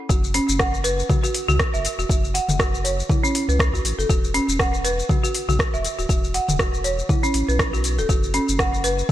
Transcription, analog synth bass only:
0, 0, Header, 1, 2, 480
1, 0, Start_track
1, 0, Key_signature, 3, "minor"
1, 0, Tempo, 500000
1, 88, Time_signature, 4, 2, 24, 8
1, 8750, End_track
2, 0, Start_track
2, 0, Title_t, "Analog synth bass"
2, 0, Program_c, 0, 38
2, 92, Note_on_c, 0, 30, 105
2, 381, Note_off_c, 0, 30, 0
2, 471, Note_on_c, 0, 30, 98
2, 987, Note_off_c, 0, 30, 0
2, 1424, Note_on_c, 0, 37, 93
2, 1558, Note_off_c, 0, 37, 0
2, 1665, Note_on_c, 0, 30, 82
2, 1799, Note_off_c, 0, 30, 0
2, 1906, Note_on_c, 0, 28, 102
2, 1969, Note_off_c, 0, 28, 0
2, 2011, Note_on_c, 0, 30, 106
2, 2301, Note_off_c, 0, 30, 0
2, 2385, Note_on_c, 0, 30, 96
2, 2904, Note_off_c, 0, 30, 0
2, 3345, Note_on_c, 0, 37, 85
2, 3582, Note_off_c, 0, 37, 0
2, 3588, Note_on_c, 0, 37, 93
2, 3650, Note_off_c, 0, 37, 0
2, 3691, Note_on_c, 0, 33, 90
2, 3772, Note_off_c, 0, 33, 0
2, 3826, Note_on_c, 0, 30, 99
2, 3889, Note_off_c, 0, 30, 0
2, 3931, Note_on_c, 0, 28, 104
2, 4221, Note_off_c, 0, 28, 0
2, 4305, Note_on_c, 0, 28, 100
2, 4824, Note_off_c, 0, 28, 0
2, 5265, Note_on_c, 0, 35, 93
2, 5399, Note_off_c, 0, 35, 0
2, 5507, Note_on_c, 0, 28, 82
2, 5640, Note_off_c, 0, 28, 0
2, 5748, Note_on_c, 0, 26, 103
2, 5810, Note_off_c, 0, 26, 0
2, 5849, Note_on_c, 0, 28, 104
2, 6140, Note_off_c, 0, 28, 0
2, 6228, Note_on_c, 0, 28, 96
2, 6745, Note_off_c, 0, 28, 0
2, 7052, Note_on_c, 0, 33, 93
2, 7133, Note_off_c, 0, 33, 0
2, 7185, Note_on_c, 0, 35, 103
2, 7668, Note_on_c, 0, 26, 90
2, 7683, Note_off_c, 0, 35, 0
2, 7730, Note_off_c, 0, 26, 0
2, 7768, Note_on_c, 0, 30, 102
2, 8059, Note_off_c, 0, 30, 0
2, 8150, Note_on_c, 0, 30, 100
2, 8666, Note_off_c, 0, 30, 0
2, 8750, End_track
0, 0, End_of_file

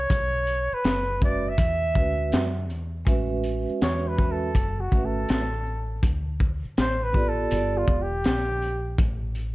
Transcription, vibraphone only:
0, 0, Header, 1, 2, 480
1, 0, Start_track
1, 0, Key_signature, 3, "major"
1, 0, Tempo, 740741
1, 67, Time_signature, 4, 2, 24, 8
1, 6185, End_track
2, 0, Start_track
2, 0, Title_t, "Vibraphone"
2, 0, Program_c, 0, 11
2, 778, Note_on_c, 0, 56, 62
2, 783, Note_on_c, 0, 61, 53
2, 790, Note_on_c, 0, 66, 51
2, 793, Note_on_c, 0, 71, 57
2, 799, Note_on_c, 0, 76, 66
2, 974, Note_off_c, 0, 56, 0
2, 976, Note_off_c, 0, 61, 0
2, 980, Note_off_c, 0, 66, 0
2, 981, Note_off_c, 0, 71, 0
2, 984, Note_off_c, 0, 76, 0
2, 1257, Note_on_c, 0, 56, 56
2, 1261, Note_on_c, 0, 61, 53
2, 1269, Note_on_c, 0, 66, 56
2, 1273, Note_on_c, 0, 71, 56
2, 1279, Note_on_c, 0, 76, 66
2, 1566, Note_off_c, 0, 56, 0
2, 1567, Note_off_c, 0, 61, 0
2, 1572, Note_off_c, 0, 66, 0
2, 1573, Note_off_c, 0, 71, 0
2, 1576, Note_off_c, 0, 76, 0
2, 1976, Note_on_c, 0, 56, 85
2, 1980, Note_on_c, 0, 61, 77
2, 1985, Note_on_c, 0, 66, 73
2, 1990, Note_on_c, 0, 71, 72
2, 1996, Note_on_c, 0, 76, 85
2, 2669, Note_off_c, 0, 56, 0
2, 2671, Note_off_c, 0, 61, 0
2, 2673, Note_off_c, 0, 66, 0
2, 2676, Note_off_c, 0, 71, 0
2, 2679, Note_off_c, 0, 76, 0
2, 2699, Note_on_c, 0, 56, 65
2, 2705, Note_on_c, 0, 61, 55
2, 2711, Note_on_c, 0, 66, 61
2, 2717, Note_on_c, 0, 71, 58
2, 2722, Note_on_c, 0, 76, 71
2, 2894, Note_off_c, 0, 56, 0
2, 2897, Note_off_c, 0, 61, 0
2, 2900, Note_off_c, 0, 66, 0
2, 2903, Note_off_c, 0, 71, 0
2, 2906, Note_off_c, 0, 76, 0
2, 3181, Note_on_c, 0, 57, 58
2, 3186, Note_on_c, 0, 61, 57
2, 3192, Note_on_c, 0, 66, 52
2, 3199, Note_on_c, 0, 71, 55
2, 3203, Note_on_c, 0, 76, 67
2, 3487, Note_off_c, 0, 57, 0
2, 3490, Note_off_c, 0, 61, 0
2, 3493, Note_off_c, 0, 66, 0
2, 3496, Note_off_c, 0, 71, 0
2, 3498, Note_off_c, 0, 76, 0
2, 4618, Note_on_c, 0, 59, 69
2, 4621, Note_on_c, 0, 65, 66
2, 4631, Note_on_c, 0, 67, 66
2, 4635, Note_on_c, 0, 69, 68
2, 4638, Note_on_c, 0, 74, 74
2, 4850, Note_off_c, 0, 59, 0
2, 4855, Note_off_c, 0, 65, 0
2, 4858, Note_on_c, 0, 59, 65
2, 4862, Note_off_c, 0, 67, 0
2, 4863, Note_on_c, 0, 65, 55
2, 4868, Note_off_c, 0, 69, 0
2, 4870, Note_on_c, 0, 67, 52
2, 4872, Note_off_c, 0, 74, 0
2, 4876, Note_on_c, 0, 69, 56
2, 4880, Note_on_c, 0, 74, 69
2, 5166, Note_off_c, 0, 59, 0
2, 5168, Note_off_c, 0, 65, 0
2, 5172, Note_off_c, 0, 67, 0
2, 5175, Note_off_c, 0, 69, 0
2, 5177, Note_off_c, 0, 74, 0
2, 6185, End_track
0, 0, End_of_file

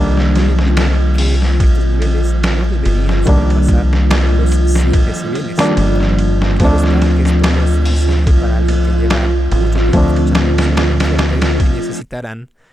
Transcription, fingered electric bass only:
0, 0, Header, 1, 2, 480
1, 0, Start_track
1, 0, Tempo, 833333
1, 1881, Time_signature, 4, 2, 24, 8
1, 6926, End_track
2, 0, Start_track
2, 0, Title_t, "Fingered electric bass"
2, 0, Program_c, 0, 33
2, 0, Note_on_c, 0, 36, 93
2, 925, Note_off_c, 0, 36, 0
2, 925, Note_on_c, 0, 34, 87
2, 1622, Note_off_c, 0, 34, 0
2, 1645, Note_on_c, 0, 31, 85
2, 1858, Note_off_c, 0, 31, 0
2, 1886, Note_on_c, 0, 36, 90
2, 2823, Note_off_c, 0, 36, 0
2, 3325, Note_on_c, 0, 31, 90
2, 3783, Note_off_c, 0, 31, 0
2, 3803, Note_on_c, 0, 38, 93
2, 4767, Note_off_c, 0, 38, 0
2, 4767, Note_on_c, 0, 36, 92
2, 5464, Note_off_c, 0, 36, 0
2, 5481, Note_on_c, 0, 33, 91
2, 5696, Note_off_c, 0, 33, 0
2, 5724, Note_on_c, 0, 38, 91
2, 6662, Note_off_c, 0, 38, 0
2, 6926, End_track
0, 0, End_of_file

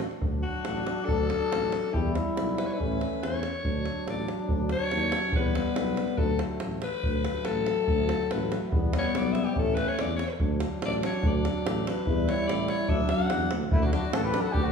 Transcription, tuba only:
0, 0, Header, 1, 2, 480
1, 0, Start_track
1, 0, Key_signature, 2, "major"
1, 0, Tempo, 426439
1, 236, Time_signature, 2, 2, 24, 8
1, 8875, Tempo, 416378
1, 16748, End_track
2, 0, Start_track
2, 0, Title_t, "Tuba"
2, 0, Program_c, 0, 58
2, 227, Note_on_c, 0, 38, 75
2, 496, Note_off_c, 0, 38, 0
2, 728, Note_on_c, 0, 33, 73
2, 992, Note_off_c, 0, 33, 0
2, 1210, Note_on_c, 0, 38, 84
2, 1474, Note_off_c, 0, 38, 0
2, 1694, Note_on_c, 0, 33, 69
2, 1958, Note_off_c, 0, 33, 0
2, 2176, Note_on_c, 0, 40, 94
2, 2440, Note_off_c, 0, 40, 0
2, 2661, Note_on_c, 0, 35, 68
2, 2924, Note_off_c, 0, 35, 0
2, 3147, Note_on_c, 0, 33, 83
2, 3409, Note_off_c, 0, 33, 0
2, 3630, Note_on_c, 0, 40, 70
2, 3891, Note_off_c, 0, 40, 0
2, 4099, Note_on_c, 0, 38, 79
2, 4362, Note_off_c, 0, 38, 0
2, 4574, Note_on_c, 0, 33, 68
2, 4839, Note_off_c, 0, 33, 0
2, 5052, Note_on_c, 0, 38, 83
2, 5317, Note_off_c, 0, 38, 0
2, 5530, Note_on_c, 0, 39, 73
2, 5795, Note_off_c, 0, 39, 0
2, 6009, Note_on_c, 0, 40, 79
2, 6274, Note_off_c, 0, 40, 0
2, 6493, Note_on_c, 0, 35, 75
2, 6756, Note_off_c, 0, 35, 0
2, 6962, Note_on_c, 0, 38, 86
2, 7226, Note_off_c, 0, 38, 0
2, 7446, Note_on_c, 0, 33, 75
2, 7708, Note_off_c, 0, 33, 0
2, 7923, Note_on_c, 0, 38, 85
2, 8185, Note_off_c, 0, 38, 0
2, 8404, Note_on_c, 0, 33, 72
2, 8664, Note_off_c, 0, 33, 0
2, 8876, Note_on_c, 0, 38, 85
2, 9142, Note_off_c, 0, 38, 0
2, 9369, Note_on_c, 0, 33, 92
2, 9633, Note_off_c, 0, 33, 0
2, 9839, Note_on_c, 0, 40, 83
2, 10107, Note_off_c, 0, 40, 0
2, 10329, Note_on_c, 0, 35, 79
2, 10595, Note_off_c, 0, 35, 0
2, 10816, Note_on_c, 0, 33, 89
2, 11080, Note_off_c, 0, 33, 0
2, 11302, Note_on_c, 0, 40, 83
2, 11565, Note_off_c, 0, 40, 0
2, 11775, Note_on_c, 0, 38, 89
2, 12040, Note_off_c, 0, 38, 0
2, 12257, Note_on_c, 0, 33, 74
2, 12522, Note_off_c, 0, 33, 0
2, 12738, Note_on_c, 0, 38, 92
2, 13003, Note_off_c, 0, 38, 0
2, 13212, Note_on_c, 0, 33, 91
2, 13477, Note_off_c, 0, 33, 0
2, 13687, Note_on_c, 0, 40, 96
2, 13954, Note_off_c, 0, 40, 0
2, 14164, Note_on_c, 0, 33, 80
2, 14430, Note_off_c, 0, 33, 0
2, 14645, Note_on_c, 0, 38, 91
2, 14779, Note_off_c, 0, 38, 0
2, 14884, Note_on_c, 0, 42, 78
2, 15102, Note_off_c, 0, 42, 0
2, 15127, Note_on_c, 0, 40, 90
2, 15343, Note_off_c, 0, 40, 0
2, 15364, Note_on_c, 0, 38, 86
2, 15581, Note_off_c, 0, 38, 0
2, 15597, Note_on_c, 0, 38, 92
2, 15861, Note_off_c, 0, 38, 0
2, 16081, Note_on_c, 0, 33, 98
2, 16342, Note_off_c, 0, 33, 0
2, 16557, Note_on_c, 0, 38, 100
2, 16748, Note_off_c, 0, 38, 0
2, 16748, End_track
0, 0, End_of_file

